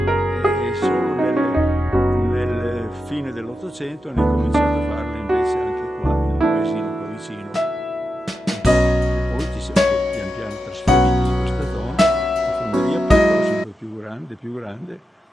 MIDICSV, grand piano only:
0, 0, Header, 1, 2, 480
1, 0, Start_track
1, 0, Tempo, 744417
1, 1258, Time_signature, 6, 3, 24, 8
1, 8798, End_track
2, 0, Start_track
2, 0, Title_t, "Grand piano"
2, 0, Program_c, 0, 0
2, 0, Control_c, 0, 64, 127
2, 0, Note_on_c, 0, 54, 39
2, 0, Note_on_c, 0, 59, 35
2, 0, Note_on_c, 0, 61, 45
2, 0, Note_on_c, 0, 68, 74
2, 48, Note_on_c, 0, 70, 70
2, 287, Note_off_c, 0, 68, 0
2, 287, Note_on_c, 0, 68, 71
2, 300, Note_off_c, 0, 70, 0
2, 519, Note_off_c, 0, 54, 0
2, 524, Note_off_c, 0, 59, 0
2, 525, Note_off_c, 0, 61, 0
2, 528, Note_on_c, 0, 54, 37
2, 530, Note_on_c, 0, 66, 73
2, 533, Note_on_c, 0, 59, 34
2, 535, Note_on_c, 0, 61, 38
2, 539, Note_off_c, 0, 68, 0
2, 748, Note_off_c, 0, 54, 0
2, 751, Note_off_c, 0, 59, 0
2, 752, Note_off_c, 0, 61, 0
2, 765, Note_on_c, 0, 63, 63
2, 781, Note_off_c, 0, 66, 0
2, 881, Note_on_c, 0, 61, 63
2, 895, Note_off_c, 0, 63, 0
2, 995, Note_on_c, 0, 63, 68
2, 1013, Note_off_c, 0, 61, 0
2, 1052, Note_off_c, 0, 63, 0
2, 1241, Note_on_c, 0, 66, 64
2, 1248, Note_on_c, 0, 54, 40
2, 1252, Note_on_c, 0, 59, 38
2, 1253, Note_on_c, 0, 61, 45
2, 1572, Note_off_c, 0, 54, 0
2, 1574, Note_off_c, 0, 59, 0
2, 1575, Note_off_c, 0, 61, 0
2, 2184, Note_off_c, 0, 66, 0
2, 2685, Note_on_c, 0, 52, 43
2, 2691, Note_on_c, 0, 57, 38
2, 2694, Note_on_c, 0, 59, 59
2, 2698, Note_on_c, 0, 62, 44
2, 2708, Control_c, 0, 64, 0
2, 2805, Control_c, 0, 64, 127
2, 2920, Note_off_c, 0, 62, 0
2, 2930, Note_on_c, 0, 62, 80
2, 2944, Note_off_c, 0, 59, 0
2, 3413, Note_on_c, 0, 66, 72
2, 3429, Note_off_c, 0, 62, 0
2, 3870, Note_off_c, 0, 66, 0
2, 3890, Note_off_c, 0, 52, 0
2, 3895, Note_off_c, 0, 57, 0
2, 3900, Note_on_c, 0, 52, 38
2, 3904, Note_on_c, 0, 62, 42
2, 3905, Note_on_c, 0, 57, 33
2, 4115, Note_off_c, 0, 52, 0
2, 4118, Note_off_c, 0, 57, 0
2, 4118, Note_off_c, 0, 62, 0
2, 4130, Note_on_c, 0, 64, 77
2, 4138, Note_on_c, 0, 52, 40
2, 4143, Note_on_c, 0, 57, 37
2, 4148, Note_on_c, 0, 62, 46
2, 4832, Note_off_c, 0, 52, 0
2, 4835, Note_off_c, 0, 57, 0
2, 4837, Note_off_c, 0, 62, 0
2, 4871, Note_on_c, 0, 76, 74
2, 5308, Note_off_c, 0, 64, 0
2, 5558, Note_off_c, 0, 76, 0
2, 5581, Note_on_c, 0, 54, 49
2, 5584, Note_on_c, 0, 59, 43
2, 5587, Control_c, 0, 64, 0
2, 5587, Note_on_c, 0, 75, 83
2, 5590, Note_on_c, 0, 61, 53
2, 5684, Control_c, 0, 64, 127
2, 6299, Note_on_c, 0, 73, 87
2, 6323, Note_off_c, 0, 75, 0
2, 6991, Note_off_c, 0, 73, 0
2, 6992, Note_off_c, 0, 54, 0
2, 6993, Note_off_c, 0, 59, 0
2, 6996, Note_off_c, 0, 61, 0
2, 7010, Note_on_c, 0, 54, 51
2, 7015, Note_on_c, 0, 59, 50
2, 7017, Note_on_c, 0, 78, 98
2, 7020, Note_on_c, 0, 61, 59
2, 7332, Note_off_c, 0, 54, 0
2, 7334, Note_off_c, 0, 59, 0
2, 7337, Note_off_c, 0, 61, 0
2, 7530, Note_off_c, 0, 78, 0
2, 7729, Note_on_c, 0, 76, 99
2, 8206, Note_on_c, 0, 54, 49
2, 8209, Note_on_c, 0, 59, 44
2, 8213, Note_on_c, 0, 61, 53
2, 8425, Note_off_c, 0, 54, 0
2, 8427, Note_off_c, 0, 59, 0
2, 8429, Note_off_c, 0, 61, 0
2, 8449, Note_on_c, 0, 75, 92
2, 8450, Note_on_c, 0, 54, 55
2, 8452, Note_on_c, 0, 56, 50
2, 8459, Note_on_c, 0, 64, 60
2, 8463, Control_c, 0, 64, 0
2, 8472, Note_off_c, 0, 76, 0
2, 8575, Control_c, 0, 64, 127
2, 8798, Note_off_c, 0, 54, 0
2, 8798, Note_off_c, 0, 56, 0
2, 8798, Note_off_c, 0, 64, 0
2, 8798, Note_off_c, 0, 75, 0
2, 8798, End_track
0, 0, End_of_file